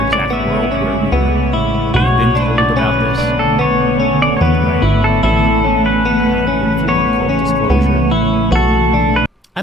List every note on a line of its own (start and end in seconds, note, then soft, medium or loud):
0.00 1.08 A1 loud
0.00 1.92 C#3 medium
0.00 1.92 G#3 medium
0.00 9.26 A3 medium
0.00 0.30 C#4 medium
0.00 0.12 C#5 medium
0.13 0.32 D5 loud
0.30 0.71 B3 medium
0.30 1.51 E5 medium
0.71 1.12 C#4 medium
1.12 1.55 C#2 medium
1.12 1.53 B3 medium
1.53 1.92 A1 medium
1.53 1.94 E4 medium
1.94 4.37 B1 loud
1.94 5.20 D3 medium
1.94 5.20 B3 medium
1.94 2.35 F#4 medium
1.94 2.44 C#5 loud
2.35 2.76 D4 medium
2.44 2.58 B4 loud
2.58 2.78 D5 medium
2.77 3.17 C#4 medium
2.77 3.41 B4 loud
3.18 3.58 D4 medium
3.39 3.58 A4 medium
3.59 3.99 B3 medium
3.59 4.22 C#5 medium
4.00 4.41 C#4 medium
4.22 4.35 D5 medium
4.37 4.42 C#5 medium
4.41 4.80 E2 medium
4.41 4.82 B3 medium
4.41 5.05 B4 medium
4.82 5.21 G#1 medium
4.82 5.22 E4 medium
5.04 5.23 A4 medium
5.23 7.66 A1 loud
5.23 8.49 C#3 medium
5.23 8.48 E3 medium
5.23 5.64 E4 medium
5.23 5.81 A4 medium
5.64 6.05 C#4 medium
5.86 6.84 B4 medium
6.06 6.47 B3 medium
6.47 6.88 C#4 medium
6.88 7.29 B3 medium
6.88 7.66 C#5 medium
7.29 7.70 C#4 medium
7.70 8.13 C#2 medium
7.70 8.11 B3 medium
8.11 8.50 A1 medium
8.11 8.52 E4 medium
8.51 9.26 B1 loud
8.51 9.26 B2 medium
8.51 9.26 B3 medium
8.51 8.93 F#4 medium
8.55 9.17 A4 medium
8.94 9.26 D4 medium
9.16 9.26 B4 medium